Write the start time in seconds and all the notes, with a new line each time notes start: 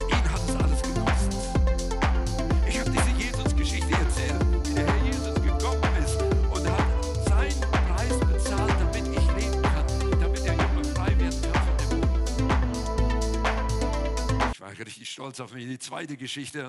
Already playing: F1 F3 C4 F4 A4 C5 E5 B5
0.00 A4 A5, cross-stick, closed hi-hat, tambourine
0.07 G5
0.12 kick, clap, closed hi-hat, tambourine
0.24 F4 F5, tambourine
0.36 mid tom, open hi-hat, tambourine
0.48 C4 C5, closed hi-hat, tambourine
0.60 F4 F5, kick, closed hi-hat, tambourine
0.72 A4 A5, tambourine
0.84 C4 C5, cross-stick, open hi-hat, tambourine
0.96 A3 F4 F5, closed hi-hat, mid tom, tambourine
1.07 C4 C5, kick, clap, closed hi-hat, tambourine
1.20 G3, mid tom, tambourine
1.31 open hi-hat, tambourine
1.43 closed hi-hat, tambourine
1.55 F1 C4 E4 C5 C6, kick, closed hi-hat, tambourine
1.67 C5 C6, cross-stick, tambourine
1.78 open hi-hat, tambourine
1.91 A4 A5, closed hi-hat, tambourine
2.03 kick, clap, closed hi-hat, tambourine
2.15 F4 F5, tambourine
2.27 mid tom, open hi-hat, tambourine
2.38 C4 E4 C5, closed hi-hat, tambourine
2.50 F4 F5, kick, cross-stick, closed hi-hat, tambourine
2.62 A4 A5, tambourine
2.74 C4 C5, open hi-hat, tambourine
2.86 C4 F4 F5, closed hi-hat, mid tom, tambourine
2.98 C4 C5, kick, clap, closed hi-hat, tambourine
3.10 C4, tambourine
3.21 open hi-hat, tambourine
3.34 cross-stick, closed hi-hat, mid tom, tambourine
3.46 D2 D4 D5 E5 D6, kick, closed hi-hat, tambourine
3.58 A4 D5 D6, tambourine
3.69 open hi-hat, tambourine
3.81 A4 A5, closed hi-hat, tambourine
3.93 kick, clap, closed hi-hat, tambourine
4.05 F4 F5, tambourine
4.17 E5, cross-stick, mid tom, open hi-hat, tambourine
4.29 D4 F4 D5, closed hi-hat, tambourine
4.41 F4 F5, kick, closed hi-hat, tambourine
4.53 A4 A5, tambourine
4.65 D4 D5, open hi-hat, tambourine
4.77 D4 F4 F5, closed hi-hat, mid tom, tambourine
4.88 D4 D5, kick, clap, closed hi-hat, tambourine
5.00 C4, cross-stick, mid tom, tambourine
5.12 open hi-hat, tambourine
5.24 closed hi-hat, tambourine
5.35 D2 F4 D5 D6, kick, closed hi-hat, tambourine
5.48 D5 D6, tambourine
5.60 open hi-hat, tambourine
5.72 A4 A5, closed hi-hat, tambourine
5.84 kick, cross-stick, clap, closed hi-hat, tambourine
5.96 F4 F5, tambourine
6.08 mid tom, open hi-hat, tambourine
6.20 D4 G4 D5, closed hi-hat, tambourine
6.31 F4 F5, kick, closed hi-hat, tambourine
6.43 A4 A5, tambourine
6.55 D4 D5, open hi-hat, tambourine
6.67 F4 A4 F5, cross-stick, closed hi-hat, mid tom, tambourine
6.79 D4 D5, kick, clap, closed hi-hat, tambourine
6.91 B4, tambourine
7.02 open hi-hat, tambourine
7.15 closed hi-hat, mid tom, tambourine
7.26 C2 C4 G4 C5 D5 C6, kick, closed hi-hat, tambourine
7.38 C5 D5 C6, tambourine
7.50 open hi-hat, tambourine
7.62 G4 G5, cross-stick, closed hi-hat, tambourine
7.74 kick, clap, closed hi-hat, tambourine
7.86 E4 E5, tambourine
7.98 mid tom, open hi-hat, tambourine
8.10 C4 B4 C5, closed hi-hat, tambourine
8.22 E4 E5, kick, closed hi-hat, tambourine
8.34 G4 G5, tambourine
8.45 C4 C5, cross-stick, open hi-hat, tambourine
8.58 E4 G4 E5, closed hi-hat, mid tom, tambourine
8.69 C4 C5, kick, clap, closed hi-hat, tambourine
8.81 E4, mid tom, tambourine
8.93 open hi-hat, tambourine
9.05 closed hi-hat, tambourine
9.17 C2 E4 C5 C6, kick, closed hi-hat, tambourine
9.29 C5 C6, cross-stick, tambourine
9.41 open hi-hat, tambourine
9.53 G4 G5, closed hi-hat, tambourine
9.65 kick, clap, closed hi-hat, tambourine
9.77 E4 E5, tambourine
9.88 mid tom, open hi-hat, tambourine
10.00 C4 G4 C5, closed hi-hat, tambourine
10.12 E4 E5, kick, cross-stick, closed hi-hat, tambourine
10.24 G4 G5, tambourine
10.36 C4 C5, open hi-hat, tambourine
10.48 E4 E5, closed hi-hat, mid tom, tambourine
10.60 C4 C5, kick, clap, closed hi-hat, tambourine
10.72 D4, tambourine
10.84 open hi-hat, tambourine
10.96 cross-stick, closed hi-hat, mid tom, tambourine
11.07 A1 A3 C4 E4 A4 B4 A5, kick, closed hi-hat, tambourine
11.19 A4 A5, tambourine
11.31 E5, open hi-hat, tambourine
11.43 E4 E5, closed hi-hat, tambourine
11.55 kick, clap, closed hi-hat, tambourine
11.67 C4 C5, tambourine
11.77 B5, cross-stick, mid tom, open hi-hat, tambourine
11.91 B3 E4 B4, closed hi-hat, tambourine
12.03 C4 C5, kick, closed hi-hat, tambourine
12.15 E4 E5, tambourine
12.26 B3 B4, open hi-hat, tambourine
12.38 C4 C5, closed hi-hat, mid tom, tambourine
12.50 B3 B4, kick, clap, closed hi-hat, tambourine
12.62 B3, cross-stick, mid tom, tambourine
12.74 open hi-hat, tambourine
12.86 closed hi-hat, tambourine
12.98 A1 B3 A4 C5 A5, closed hi-hat, tambourine
13.10 A4 A5, tambourine
13.21 open hi-hat, tambourine
13.33 E4 E5, closed hi-hat, tambourine
13.46 cross-stick, clap, closed hi-hat, tambourine
13.57 C4 C5, tambourine
13.69 mid tom, open hi-hat, tambourine
13.81 B3 D4 B4, closed hi-hat, tambourine
13.93 C4 C5, closed hi-hat, tambourine
14.05 E4 E5, tambourine
14.17 B3 B4, open hi-hat, tambourine
14.29 C4 C5, cross-stick, closed hi-hat, mid tom, tambourine
14.41 B3 B4, clap, closed hi-hat, tambourine